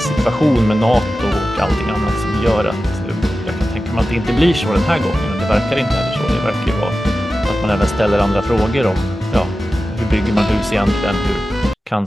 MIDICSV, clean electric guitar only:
0, 0, Header, 1, 2, 480
1, 0, Start_track
1, 0, Tempo, 381922
1, 1655, Time_signature, 4, 2, 24, 8
1, 14747, End_track
2, 0, Start_track
2, 0, Title_t, "Clean electric guitar"
2, 0, Program_c, 0, 27
2, 48, Note_on_c, 0, 50, 59
2, 56, Note_on_c, 0, 57, 73
2, 197, Note_off_c, 0, 50, 0
2, 201, Note_off_c, 0, 57, 0
2, 210, Note_on_c, 0, 50, 72
2, 219, Note_on_c, 0, 59, 88
2, 498, Note_off_c, 0, 50, 0
2, 503, Note_off_c, 0, 59, 0
2, 533, Note_on_c, 0, 50, 74
2, 539, Note_on_c, 0, 59, 76
2, 676, Note_off_c, 0, 50, 0
2, 682, Note_off_c, 0, 59, 0
2, 691, Note_on_c, 0, 50, 66
2, 697, Note_on_c, 0, 57, 85
2, 979, Note_off_c, 0, 50, 0
2, 982, Note_off_c, 0, 57, 0
2, 1015, Note_on_c, 0, 50, 70
2, 1020, Note_on_c, 0, 57, 76
2, 1154, Note_off_c, 0, 50, 0
2, 1163, Note_off_c, 0, 57, 0
2, 1169, Note_on_c, 0, 50, 85
2, 1176, Note_on_c, 0, 59, 98
2, 1458, Note_off_c, 0, 50, 0
2, 1461, Note_off_c, 0, 59, 0
2, 1488, Note_on_c, 0, 50, 68
2, 1491, Note_on_c, 0, 59, 76
2, 1637, Note_off_c, 0, 50, 0
2, 1638, Note_off_c, 0, 59, 0
2, 1654, Note_on_c, 0, 45, 71
2, 1662, Note_on_c, 0, 52, 98
2, 1940, Note_off_c, 0, 45, 0
2, 1944, Note_off_c, 0, 52, 0
2, 1963, Note_on_c, 0, 45, 60
2, 1973, Note_on_c, 0, 52, 76
2, 2115, Note_off_c, 0, 45, 0
2, 2119, Note_off_c, 0, 52, 0
2, 2129, Note_on_c, 0, 45, 79
2, 2132, Note_on_c, 0, 54, 96
2, 2417, Note_off_c, 0, 45, 0
2, 2419, Note_off_c, 0, 54, 0
2, 2439, Note_on_c, 0, 45, 68
2, 2444, Note_on_c, 0, 54, 78
2, 2589, Note_off_c, 0, 45, 0
2, 2595, Note_off_c, 0, 54, 0
2, 2604, Note_on_c, 0, 45, 70
2, 2609, Note_on_c, 0, 52, 85
2, 2895, Note_off_c, 0, 45, 0
2, 2898, Note_off_c, 0, 52, 0
2, 2921, Note_on_c, 0, 45, 71
2, 2931, Note_on_c, 0, 52, 70
2, 3070, Note_off_c, 0, 45, 0
2, 3078, Note_off_c, 0, 52, 0
2, 3086, Note_on_c, 0, 45, 78
2, 3090, Note_on_c, 0, 54, 93
2, 3376, Note_off_c, 0, 45, 0
2, 3378, Note_off_c, 0, 54, 0
2, 3405, Note_on_c, 0, 45, 65
2, 3411, Note_on_c, 0, 54, 80
2, 3551, Note_off_c, 0, 45, 0
2, 3558, Note_off_c, 0, 54, 0
2, 3566, Note_on_c, 0, 45, 75
2, 3571, Note_on_c, 0, 52, 82
2, 3856, Note_off_c, 0, 45, 0
2, 3859, Note_off_c, 0, 52, 0
2, 3887, Note_on_c, 0, 45, 67
2, 3893, Note_on_c, 0, 52, 68
2, 4036, Note_off_c, 0, 45, 0
2, 4039, Note_off_c, 0, 52, 0
2, 4053, Note_on_c, 0, 45, 76
2, 4058, Note_on_c, 0, 54, 89
2, 4340, Note_off_c, 0, 45, 0
2, 4342, Note_off_c, 0, 54, 0
2, 4365, Note_on_c, 0, 45, 74
2, 4369, Note_on_c, 0, 54, 76
2, 4515, Note_off_c, 0, 45, 0
2, 4517, Note_off_c, 0, 54, 0
2, 4529, Note_on_c, 0, 45, 73
2, 4535, Note_on_c, 0, 52, 79
2, 4818, Note_off_c, 0, 45, 0
2, 4821, Note_off_c, 0, 52, 0
2, 4852, Note_on_c, 0, 45, 63
2, 4858, Note_on_c, 0, 52, 72
2, 4999, Note_off_c, 0, 45, 0
2, 5002, Note_off_c, 0, 52, 0
2, 5013, Note_on_c, 0, 45, 81
2, 5018, Note_on_c, 0, 54, 84
2, 5300, Note_off_c, 0, 45, 0
2, 5302, Note_off_c, 0, 54, 0
2, 5327, Note_on_c, 0, 45, 62
2, 5331, Note_on_c, 0, 54, 83
2, 5477, Note_off_c, 0, 45, 0
2, 5479, Note_off_c, 0, 54, 0
2, 5489, Note_on_c, 0, 50, 71
2, 5497, Note_on_c, 0, 57, 76
2, 5778, Note_off_c, 0, 50, 0
2, 5782, Note_off_c, 0, 57, 0
2, 5805, Note_on_c, 0, 50, 64
2, 5810, Note_on_c, 0, 57, 64
2, 5950, Note_off_c, 0, 50, 0
2, 5958, Note_off_c, 0, 57, 0
2, 5965, Note_on_c, 0, 50, 74
2, 5971, Note_on_c, 0, 59, 76
2, 6256, Note_off_c, 0, 50, 0
2, 6259, Note_off_c, 0, 59, 0
2, 6282, Note_on_c, 0, 50, 67
2, 6287, Note_on_c, 0, 59, 78
2, 6434, Note_off_c, 0, 50, 0
2, 6437, Note_off_c, 0, 59, 0
2, 6453, Note_on_c, 0, 50, 81
2, 6458, Note_on_c, 0, 57, 85
2, 6740, Note_off_c, 0, 50, 0
2, 6743, Note_off_c, 0, 57, 0
2, 6768, Note_on_c, 0, 50, 67
2, 6770, Note_on_c, 0, 57, 73
2, 6917, Note_off_c, 0, 50, 0
2, 6918, Note_off_c, 0, 57, 0
2, 6932, Note_on_c, 0, 50, 80
2, 6938, Note_on_c, 0, 59, 87
2, 7220, Note_off_c, 0, 50, 0
2, 7222, Note_off_c, 0, 59, 0
2, 7248, Note_on_c, 0, 50, 63
2, 7257, Note_on_c, 0, 59, 74
2, 7398, Note_off_c, 0, 50, 0
2, 7402, Note_off_c, 0, 59, 0
2, 7417, Note_on_c, 0, 50, 84
2, 7420, Note_on_c, 0, 57, 73
2, 7702, Note_off_c, 0, 50, 0
2, 7704, Note_off_c, 0, 57, 0
2, 7724, Note_on_c, 0, 50, 62
2, 7735, Note_on_c, 0, 57, 71
2, 7875, Note_off_c, 0, 50, 0
2, 7881, Note_off_c, 0, 57, 0
2, 7895, Note_on_c, 0, 50, 80
2, 7903, Note_on_c, 0, 59, 83
2, 8181, Note_off_c, 0, 50, 0
2, 8185, Note_off_c, 0, 59, 0
2, 8215, Note_on_c, 0, 50, 77
2, 8215, Note_on_c, 0, 59, 80
2, 8355, Note_off_c, 0, 50, 0
2, 8361, Note_off_c, 0, 59, 0
2, 8370, Note_on_c, 0, 50, 67
2, 8378, Note_on_c, 0, 57, 80
2, 8659, Note_off_c, 0, 50, 0
2, 8663, Note_off_c, 0, 57, 0
2, 8686, Note_on_c, 0, 50, 66
2, 8693, Note_on_c, 0, 57, 75
2, 8837, Note_off_c, 0, 50, 0
2, 8840, Note_off_c, 0, 57, 0
2, 8852, Note_on_c, 0, 50, 78
2, 8858, Note_on_c, 0, 59, 92
2, 9140, Note_off_c, 0, 50, 0
2, 9143, Note_off_c, 0, 59, 0
2, 9171, Note_on_c, 0, 50, 69
2, 9174, Note_on_c, 0, 59, 82
2, 9319, Note_off_c, 0, 50, 0
2, 9321, Note_off_c, 0, 59, 0
2, 9341, Note_on_c, 0, 45, 73
2, 9344, Note_on_c, 0, 52, 85
2, 9625, Note_off_c, 0, 45, 0
2, 9626, Note_off_c, 0, 52, 0
2, 9653, Note_on_c, 0, 45, 65
2, 9659, Note_on_c, 0, 52, 70
2, 9801, Note_off_c, 0, 45, 0
2, 9804, Note_off_c, 0, 52, 0
2, 9819, Note_on_c, 0, 45, 84
2, 9823, Note_on_c, 0, 54, 85
2, 10104, Note_off_c, 0, 45, 0
2, 10106, Note_off_c, 0, 54, 0
2, 10133, Note_on_c, 0, 45, 60
2, 10141, Note_on_c, 0, 54, 74
2, 10281, Note_off_c, 0, 45, 0
2, 10285, Note_off_c, 0, 54, 0
2, 10294, Note_on_c, 0, 45, 76
2, 10305, Note_on_c, 0, 52, 73
2, 10581, Note_off_c, 0, 45, 0
2, 10587, Note_off_c, 0, 52, 0
2, 10608, Note_on_c, 0, 45, 68
2, 10613, Note_on_c, 0, 52, 75
2, 10758, Note_off_c, 0, 45, 0
2, 10761, Note_off_c, 0, 52, 0
2, 10773, Note_on_c, 0, 45, 88
2, 10774, Note_on_c, 0, 54, 82
2, 11061, Note_off_c, 0, 45, 0
2, 11062, Note_off_c, 0, 54, 0
2, 11088, Note_on_c, 0, 45, 63
2, 11096, Note_on_c, 0, 54, 84
2, 11236, Note_off_c, 0, 45, 0
2, 11242, Note_off_c, 0, 54, 0
2, 11251, Note_on_c, 0, 45, 69
2, 11255, Note_on_c, 0, 52, 84
2, 11540, Note_off_c, 0, 45, 0
2, 11542, Note_off_c, 0, 52, 0
2, 11566, Note_on_c, 0, 45, 65
2, 11573, Note_on_c, 0, 52, 67
2, 11717, Note_off_c, 0, 45, 0
2, 11721, Note_off_c, 0, 52, 0
2, 11737, Note_on_c, 0, 45, 81
2, 11746, Note_on_c, 0, 54, 91
2, 12023, Note_off_c, 0, 45, 0
2, 12028, Note_off_c, 0, 54, 0
2, 12059, Note_on_c, 0, 45, 66
2, 12063, Note_on_c, 0, 54, 78
2, 12204, Note_off_c, 0, 45, 0
2, 12206, Note_off_c, 0, 54, 0
2, 12219, Note_on_c, 0, 45, 70
2, 12220, Note_on_c, 0, 52, 70
2, 12504, Note_off_c, 0, 45, 0
2, 12505, Note_off_c, 0, 52, 0
2, 12545, Note_on_c, 0, 45, 62
2, 12550, Note_on_c, 0, 52, 71
2, 12687, Note_off_c, 0, 45, 0
2, 12690, Note_off_c, 0, 52, 0
2, 12700, Note_on_c, 0, 45, 81
2, 12706, Note_on_c, 0, 54, 92
2, 12985, Note_off_c, 0, 45, 0
2, 12988, Note_off_c, 0, 54, 0
2, 13016, Note_on_c, 0, 45, 69
2, 13025, Note_on_c, 0, 54, 67
2, 13163, Note_off_c, 0, 45, 0
2, 13167, Note_off_c, 0, 54, 0
2, 13183, Note_on_c, 0, 40, 67
2, 13189, Note_on_c, 0, 47, 80
2, 13466, Note_off_c, 0, 40, 0
2, 13470, Note_off_c, 0, 47, 0
2, 13498, Note_on_c, 0, 40, 63
2, 13509, Note_on_c, 0, 47, 65
2, 13639, Note_off_c, 0, 40, 0
2, 13649, Note_off_c, 0, 47, 0
2, 13655, Note_on_c, 0, 40, 71
2, 13662, Note_on_c, 0, 49, 88
2, 13942, Note_off_c, 0, 40, 0
2, 13946, Note_off_c, 0, 49, 0
2, 13973, Note_on_c, 0, 40, 71
2, 13975, Note_on_c, 0, 49, 67
2, 14116, Note_off_c, 0, 40, 0
2, 14122, Note_off_c, 0, 49, 0
2, 14131, Note_on_c, 0, 40, 76
2, 14138, Note_on_c, 0, 47, 85
2, 14421, Note_off_c, 0, 40, 0
2, 14424, Note_off_c, 0, 47, 0
2, 14450, Note_on_c, 0, 40, 64
2, 14456, Note_on_c, 0, 47, 70
2, 14593, Note_off_c, 0, 40, 0
2, 14603, Note_off_c, 0, 47, 0
2, 14608, Note_on_c, 0, 40, 80
2, 14615, Note_on_c, 0, 49, 81
2, 14747, Note_off_c, 0, 40, 0
2, 14747, Note_off_c, 0, 49, 0
2, 14747, End_track
0, 0, End_of_file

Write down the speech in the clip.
situation med NATO och allting annat som gör att eh, jag kan tänka mig att det inte blir så den här gången och det verkar inte heller så. Det verkar ju vara att man även ställer andra frågor om ja, hur bygger man hus egentligen? Hur kan